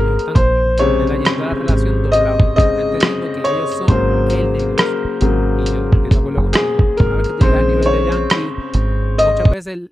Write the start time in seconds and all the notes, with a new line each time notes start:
Already playing: G#1 C#3 F#3 A#3 G#4 A#4
0.19 closed hi-hat
0.35 A#1 C5, kick, closed hi-hat
0.77 C3 C#3 G#3 C#5, closed hi-hat
1.07 closed hi-hat
1.25 finger snap, cross-stick, closed hi-hat
1.52 muted fingered electric bass stroke
1.68 G#1, closed hi-hat
2.12 D#5, closed hi-hat
2.40 kick
2.56 C#3 G#3 C4 D#5, kick, closed hi-hat
3.00 finger snap, cross-stick, closed hi-hat
3.44 C#5, closed hi-hat
3.72 closed hi-hat
3.88 G#1 C#3 F#3 A#3 C5, kick, closed hi-hat
4.30 closed hi-hat
4.59 closed hi-hat
4.78 A#4, finger snap, cross-stick, closed hi-hat
5.04 muted fingered electric bass stroke
5.21 G#1 C#3 F#3 A#3, closed hi-hat
5.66 closed hi-hat
5.92 kick
6.11 kick, closed hi-hat
6.37 F#1
6.53 G#4, finger snap, cross-stick, closed hi-hat
6.79 kick
6.97 G#1 A#4, kick, closed hi-hat
7.24 closed hi-hat
7.41 A#1 C#3 G#3 C4 C5, kick, closed hi-hat
7.83 C#5, closed hi-hat
8.12 closed hi-hat
8.30 finger snap, cross-stick, closed hi-hat
8.58 muted fingered electric bass stroke
8.74 G#1, closed hi-hat
9.18 D#5, closed hi-hat
9.45 kick